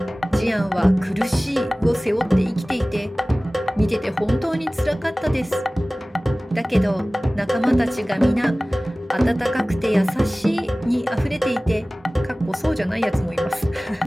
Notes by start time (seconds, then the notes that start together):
Already playing: F#3
0.08 djembe slap
0.23 bombo rim, high conga
0.33 G#3, bombo low, cowbell, djembe tone, djembe bass, low conga
0.47 bombo rim, djembe slap
0.58 high conga
0.72 bombo rim, djembe tone
0.78 G#3
0.82 F#3, bombo low, cowbell, djembe bass
0.97 djembe slap, high conga
1.08 djembe tone
1.21 bombo rim, cowbell
1.32 D#3, bombo rim, bombo low, djembe slap, high conga, djembe bass, low conga
1.56 cowbell, djembe tone, high conga
1.71 bombo rim, djembe slap
1.82 D#3, bombo low, high conga, djembe bass
1.95 cowbell, djembe tone
2.06 djembe slap
2.20 bombo rim, high conga
2.25 G#3
2.31 F#3, bombo low, cowbell, djembe tone, djembe bass, low conga
2.46 bombo rim, djembe slap
2.56 high conga
2.69 bombo rim, djembe tone
2.80 bombo low, cowbell, djembe bass
2.95 djembe slap, high conga
3.05 djembe tone
3.18 bombo rim, cowbell
3.29 bombo rim, bombo low, djembe slap, high conga, djembe bass, low conga
3.45 high conga
3.55 cowbell, djembe tone, high conga
3.68 bombo rim, djembe slap
3.79 bombo low, high conga, djembe bass
3.93 cowbell, djembe slap, djembe tone
4.04 djembe slap
4.17 bombo rim, high conga
4.28 bombo low, cowbell, djembe tone, low conga, djembe bass
4.43 bombo rim, djembe slap
4.53 high conga
4.67 bombo rim, djembe tone
4.78 bombo low, cowbell, djembe bass
4.92 djembe slap, high conga
5.02 djembe tone
5.17 bombo rim, cowbell
5.26 bombo low, djembe slap, djembe bass, low conga
5.41 bombo rim, high conga
5.51 cowbell, djembe slap, djembe tone
5.65 bombo rim, djembe slap
5.76 bombo rim, bombo low, high conga, djembe bass
5.90 bombo rim, cowbell, djembe slap, high conga, djembe tone
6.01 djembe slap
6.15 bombo rim, high conga
6.26 bombo low, cowbell, djembe slap, djembe tone, djembe bass, low conga
6.39 djembe slap
6.51 djembe slap, high conga
6.64 bombo rim, high conga, djembe tone
6.75 F#3, bombo low, cowbell, djembe slap, djembe bass
6.89 djembe slap, high conga
6.99 G#3, bombo rim, high conga, djembe tone
7.13 bombo rim, cowbell, djembe slap
7.23 bombo rim, bombo low, djembe slap, high conga, low conga, djembe bass
7.38 high conga
7.48 cowbell, djembe tone, high conga
7.62 bombo rim, djembe slap
7.67 C#4
7.71 B3, bombo low, high conga, djembe bass
7.87 cowbell, djembe slap, djembe tone
7.97 djembe slap
8.12 bombo rim, high conga
8.18 B3 C#4
8.22 bombo low, cowbell, djembe tone, djembe bass, low conga
8.36 bombo rim, djembe slap
8.44 C#4, high conga
8.61 bombo rim, djembe tone
8.71 bombo low, cowbell, djembe bass
8.85 djembe slap, high conga
8.96 djembe tone
9.10 bombo rim, cowbell
9.19 B3, bombo rim, bombo low, djembe slap, high conga, djembe bass, low conga
9.36 high conga
9.45 cowbell, djembe tone, high conga
9.59 G#3, bombo rim, djembe slap
9.70 bombo low, high conga, djembe bass
9.84 cowbell, djembe slap, djembe tone
9.94 F#3, djembe slap
10.08 bombo rim, high conga
10.19 G#3, bombo low, cowbell, djembe tone, djembe bass, low conga
10.33 bombo rim, djembe slap
10.44 G#3, high conga
10.58 bombo rim, djembe tone
10.68 bombo low, cowbell, djembe bass
10.82 djembe slap, high conga
10.94 djembe tone
11.07 bombo rim, cowbell
11.17 bombo rim, bombo low, djembe slap, high conga, low conga, djembe bass
11.31 high conga
11.42 cowbell, djembe tone, high conga
11.56 bombo rim
11.66 bombo low, high conga, djembe bass
11.80 djembe slap, djembe tone
11.91 djembe slap
12.05 bombo rim, high conga
12.15 bombo low, cowbell, djembe tone, djembe bass, low conga
12.29 bombo rim, djembe slap
12.41 high conga
12.54 bombo rim, djembe tone
12.64 bombo low, cowbell, djembe bass
12.78 djembe slap, high conga
12.89 djembe tone
13.02 bombo rim, cowbell
13.13 bombo rim, bombo low, djembe slap, high conga, djembe bass, low conga
13.27 djembe slap, high conga
13.37 bombo rim, cowbell, djembe tone
13.52 bombo rim, djembe slap, high conga
13.62 bombo low, high conga, djembe bass
13.76 cowbell, djembe tone
13.87 djembe slap
14.01 bombo rim, high conga